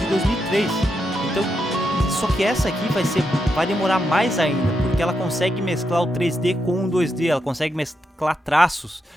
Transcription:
0.00 0.23 E3 medium
0.00 0.10 A5 medium
0.09 0.24 A3 soft
0.09 0.24 C#4 medium
0.09 0.25 E4 medium
0.13 0.26 F#5 medium
0.24 0.51 E3 medium
0.24 0.53 A3 medium
0.24 0.53 C#4 medium
0.24 0.54 E4 medium
0.24 0.40 B4 medium
0.24 kick medium
0.24 closed hi-hat medium
0.41 0.55 A5 medium
0.53 0.81 E3 medium
0.53 0.68 A3 medium
0.53 0.67 C#4 medium
0.53 0.66 E4 medium
0.53 0.69 F#5 medium
0.53 closed hi-hat medium
0.68 0.82 A3 soft
0.68 0.81 C#4 medium
0.68 0.81 E4 medium
0.68 0.84 B4 medium
0.82 1.10 F#2 medium
0.82 1.11 C#3 medium
0.82 0.97 F#3 medium
0.82 0.97 A3 medium
0.82 0.96 C#4 medium
0.82 0.96 F#4 medium
0.82 0.98 A5 medium
0.82 kick medium
0.82 closed hi-hat medium
0.97 1.11 F#3 soft
0.97 1.11 A3 medium
0.97 1.12 C#4 medium
0.97 1.12 F#4 medium
0.97 1.13 F#5 medium
1.11 1.68 F#2 medium
1.11 1.69 C#3 medium
1.11 1.56 F#3 medium
1.11 1.56 A3 medium
1.11 1.55 C#4 medium
1.11 1.54 F#4 medium
1.11 closed hi-hat medium
1.16 1.28 B4 medium
1.29 1.43 A5 medium
1.42 1.57 F#5 medium
1.42 closed hi-hat medium
1.55 1.69 F#3 soft
1.55 1.69 A3 medium
1.55 1.70 C#4 medium
1.55 1.71 F#4 medium
1.55 1.72 B4 medium
1.69 2.14 F#2 medium
1.69 2.14 C#3 medium
1.69 1.85 F#3 medium
1.69 1.85 A3 medium
1.69 1.84 C#4 medium
1.69 1.83 F#4 medium
1.69 closed hi-hat medium
1.74 2.30 C#5 medium
1.84 1.98 F#3 soft
1.84 1.98 A3 soft
1.84 1.98 C#4 medium
1.84 1.99 F#4 medium
1.99 muted overdriven electric guitar stroke soft
1.99 kick medium
1.99 closed hi-hat soft
2.13 2.28 F#3 soft
2.13 2.28 A3 soft
2.13 2.28 C#4 soft
2.13 2.27 F#4 medium
2.28 2.73 B2 medium
2.28 2.56 F#3 medium
2.28 2.44 B3 medium
2.28 2.43 D#4 medium
2.28 2.42 F#4 medium
2.28 kick medium
2.28 closed hi-hat medium
2.43 2.57 B3 soft
2.43 2.58 D#4 soft
2.43 2.58 F#4 medium
2.58 2.86 F#3 medium
2.58 2.87 B3 medium
2.58 2.87 D#4 medium
2.58 2.87 F#4 medium
2.58 kick medium
2.58 closed hi-hat soft
2.86 3.31 B2 medium
2.86 3.15 F#3 medium
2.86 3.03 B3 medium
2.86 3.02 D#4 medium
2.86 3.00 F#4 medium
2.86 snare soft
3.02 3.16 B3 soft
3.02 3.17 D#4 medium
3.02 3.17 F#4 medium
3.02 snare soft
3.17 3.44 F#3 medium
3.17 3.32 B3 medium
3.17 3.31 D#4 medium
3.17 3.29 F#4 medium
3.17 snare medium
3.31 3.45 B3 soft
3.31 3.45 D#4 medium
3.31 3.44 F#4 medium
3.31 snare medium
3.44 7.30 B2 medium
3.44 7.31 F#3 medium
3.44 7.31 B3 medium
3.44 7.32 D#4 medium
3.44 7.32 F#4 medium
3.44 kick medium
3.44 crash medium
4.64 mid tom soft
4.79 floor tom medium
4.94 kick medium

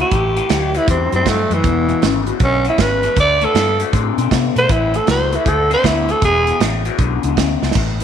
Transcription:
0.00 0.10 A2 medium
0.00 0.11 E3 medium
0.00 0.79 G4 loud
0.11 0.40 A1 medium
0.11 0.34 A2 medium
0.11 0.34 E3 medium
0.11 kick loud
0.11 closed hi-hat medium
0.36 0.48 A2 medium
0.36 0.49 E3 medium
0.36 closed hi-hat medium
0.49 0.78 D2 medium
0.49 0.72 A2 medium
0.49 0.72 F#3 medium
0.49 snare loud
0.49 closed hi-hat medium
0.75 0.86 A2 medium
0.75 0.87 E3 medium
0.75 0.89 E4 loud
0.75 closed hi-hat medium
0.87 1.06 E2 medium
0.87 1.10 A2 medium
0.87 1.10 G3 medium
0.87 1.13 C4 medium
0.87 kick loud
0.87 closed hi-hat medium
1.12 1.22 F#2 medium
1.12 1.24 A2 medium
1.12 1.25 G3 medium
1.12 1.30 C4 medium
1.12 closed hi-hat medium
1.25 1.44 G2 medium
1.25 1.48 A2 medium
1.25 1.48 F#3 medium
1.25 1.55 A3 medium
1.25 kick medium
1.25 snare loud
1.25 closed hi-hat medium
1.50 1.60 F#2 medium
1.50 1.63 A2 medium
1.50 1.63 E3 medium
1.50 2.26 E3 medium
1.50 closed hi-hat medium
1.64 1.92 E1 medium
1.64 1.86 E2 medium
1.64 1.86 B2 medium
1.64 kick loud
1.64 closed hi-hat medium
1.88 2.01 E2 medium
1.88 2.01 B2 medium
1.88 closed hi-hat medium
2.02 2.30 G#1 medium
2.02 2.24 E2 medium
2.02 2.25 C#3 loud
2.02 snare loud
2.02 closed hi-hat medium
2.26 2.39 E2 medium
2.26 2.39 B2 medium
2.26 closed hi-hat medium
2.40 2.68 B1 medium
2.40 2.63 E2 medium
2.40 2.63 D3 medium
2.40 2.66 C#4 loud
2.40 kick loud
2.40 closed hi-hat medium
2.65 2.77 E2 medium
2.65 2.77 D3 medium
2.65 closed hi-hat medium
2.69 2.83 E4 medium
2.78 3.06 G#1 medium
2.78 3.00 E2 medium
2.78 3.01 C#3 medium
2.78 3.17 B4 loud
2.78 kick medium
2.78 snare loud
2.78 closed hi-hat medium
3.03 3.15 E2 medium
3.03 3.15 B2 medium
3.03 closed hi-hat medium
3.16 3.45 D2 medium
3.16 3.38 D3 medium
3.16 3.39 A3 medium
3.16 kick loud
3.16 closed hi-hat medium
3.20 3.46 D5 loud
3.41 3.53 D3 medium
3.41 3.54 A3 medium
3.41 3.80 A4 loud
3.41 closed hi-hat medium
3.54 3.82 G2 medium
3.54 3.77 D3 medium
3.54 3.77 B3 medium
3.54 snare loud
3.54 closed hi-hat medium
3.80 3.92 D3 medium
3.80 3.92 A3 medium
3.80 closed hi-hat medium
3.93 4.11 A2 loud
3.93 4.15 D3 medium
3.93 4.15 C4 loud
3.93 kick loud
3.93 closed hi-hat medium
4.18 4.28 B2 medium
4.18 4.30 D3 medium
4.18 4.30 C4 medium
4.18 closed hi-hat medium
4.31 4.49 C3 medium
4.31 4.54 D3 medium
4.31 4.54 B3 medium
4.31 kick medium
4.31 snare loud
4.31 closed hi-hat medium
4.56 4.66 B2 medium
4.56 4.68 D3 medium
4.56 4.68 A3 medium
4.56 4.73 C5 loud
4.56 closed hi-hat medium
4.69 4.97 A1 loud
4.69 4.92 A2 medium
4.69 4.92 E3 medium
4.69 4.98 E4 loud
4.69 kick loud
4.69 closed hi-hat medium
4.94 5.06 A2 medium
4.94 5.07 E3 medium
4.94 5.09 A4 medium
4.94 closed hi-hat medium
5.07 5.36 C#2 medium
5.07 5.30 A2 medium
5.07 5.30 F#3 medium
5.07 5.37 C5 loud
5.07 snare loud
5.07 closed hi-hat medium
5.32 5.45 A2 medium
5.32 5.45 E3 medium
5.32 5.50 E4 medium
5.32 closed hi-hat medium
5.45 5.74 D2 medium
5.45 5.68 D3 medium
5.45 5.68 A3 medium
5.45 5.71 A4 medium
5.45 kick loud
5.45 closed hi-hat medium
5.70 5.82 D3 medium
5.70 5.83 C4 medium
5.70 5.88 C5 loud
5.70 closed hi-hat medium
5.83 6.12 D2 medium
5.83 6.06 D3 medium
5.83 6.06 B3 medium
5.83 6.13 E4 loud
5.83 kick medium
5.83 snare loud
5.83 closed hi-hat medium
6.08 6.21 D3 medium
6.08 6.21 A3 medium
6.08 6.24 A4 medium
6.08 closed hi-hat medium
6.21 6.50 E1 loud
6.21 6.44 E2 medium
6.21 6.44 B2 loud
6.21 6.61 G#4 loud
6.21 kick loud
6.21 closed hi-hat medium
6.46 6.59 E2 medium
6.46 6.59 B2 medium
6.46 closed hi-hat medium
6.60 6.88 A1 medium
6.60 6.83 E2 medium
6.60 6.83 C#3 medium
6.60 snare loud
6.60 closed hi-hat medium
6.85 6.98 E2 medium
6.85 6.98 B2 medium
6.85 closed hi-hat medium
6.98 7.17 B1 medium
6.98 7.21 E2 medium
6.98 7.22 D3 loud
6.98 kick loud
6.98 closed hi-hat medium
7.23 7.34 C#2 medium
7.23 7.36 E2 medium
7.23 7.37 D3 medium
7.23 closed hi-hat medium
7.37 7.55 D2 medium
7.37 7.60 E2 medium
7.37 7.60 C#3 medium
7.37 kick medium
7.37 snare loud
7.37 closed hi-hat medium
7.62 7.72 C#2 medium
7.62 7.74 E2 medium
7.62 7.75 B2 medium
7.62 snare medium
7.71 8.03 A1 medium
7.71 7.98 A2 medium
7.71 kick loud
7.71 snare medium
7.71 crash loud
7.76 7.98 E3 medium
8.00 8.04 A2 medium
8.00 8.04 E3 medium
8.00 closed hi-hat medium

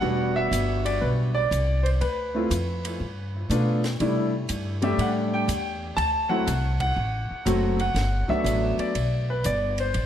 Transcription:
0.00 0.50 E1 medium
0.00 1.41 G3 medium
0.00 1.41 B3 soft
0.00 1.41 D4 medium
0.00 1.41 F#4 medium
0.00 0.38 F#5 loud
0.36 0.82 E5 medium
0.51 1.00 G1 medium
0.51 hi-hat pedal medium
0.51 ride medium
0.85 1.02 D5 medium
0.85 ride medium
1.01 1.50 B1 medium
1.01 1.09 B4 medium
1.35 1.86 D5 medium
1.51 1.99 C2 medium
1.51 hi-hat pedal soft
1.51 ride medium
1.83 1.88 C5 medium
1.83 ride soft
2.01 2.49 D2 medium
2.01 3.46 B4 medium
2.01 ride soft
2.34 2.49 A3 medium
2.34 2.49 C4 soft
2.34 2.49 E4 medium
2.34 2.50 F4 medium
2.51 2.98 F2 medium
2.51 hi-hat pedal medium
2.51 ride medium
2.85 ride medium
3.00 3.48 G2 medium
3.50 3.98 B2 medium
3.50 3.79 A3 medium
3.50 3.80 B3 medium
3.50 3.80 D4 medium
3.50 3.80 F4 medium
3.50 hi-hat pedal soft
3.50 ride medium
3.84 snare soft
3.84 ride soft
4.00 4.48 C3 medium
4.00 4.30 G3 medium
4.00 4.30 A3 medium
4.00 4.30 D4 medium
4.00 4.30 E4 medium
4.00 ride medium
4.49 4.97 G2 medium
4.49 hi-hat pedal medium
4.49 ride medium
4.82 5.44 G3 medium
4.82 5.45 A3 medium
4.82 5.45 D4 medium
4.82 5.45 G4 medium
4.82 5.00 E5 medium
4.82 ride soft
4.98 5.46 A2 medium
4.98 5.08 F#5 medium
4.98 ride medium
5.34 5.79 G5 medium
5.48 5.96 E2 medium
5.48 hi-hat pedal soft
5.48 ride medium
5.97 6.45 D2 medium
5.97 6.28 A5 loud
5.97 ride medium
6.29 6.44 F#3 medium
6.29 6.45 A3 medium
6.29 6.45 C4 medium
6.29 6.45 E4 medium
6.29 6.76 F#5 medium
6.47 6.95 C2 medium
6.47 hi-hat pedal medium
6.47 ride medium
6.80 7.75 F#5 medium
6.80 kick medium
6.80 ride medium
6.96 7.27 A1 medium
7.31 muted upright bass stroke soft
7.45 7.94 F#1 medium
7.45 7.76 F#3 medium
7.45 7.76 A3 medium
7.45 7.76 C4 medium
7.45 7.76 F#4 medium
7.45 hi-hat pedal soft
7.45 ride medium
7.79 8.31 F#5 medium
7.79 ride soft
7.95 8.26 G1 medium
7.95 snare soft
7.95 ride medium
8.28 8.91 F#3 medium
8.28 8.91 A3 soft
8.28 8.92 B3 soft
8.28 8.92 D4 medium
8.28 8.75 E5 medium
8.28 muted upright bass stroke soft
8.28 kick medium
8.44 8.76 A1 medium
8.44 hi-hat pedal medium
8.44 ride medium
8.78 9.25 D5 medium
8.78 muted upright bass stroke soft
8.78 ride soft
8.95 9.43 B1 medium
8.95 ride medium
9.30 9.44 B4 medium
9.44 9.93 G1 medium
9.44 9.76 D5 medium
9.44 hi-hat pedal medium
9.44 ride medium
9.78 10.06 C5 medium
9.78 ride soft
9.94 10.06 A1 medium
9.94 ride medium

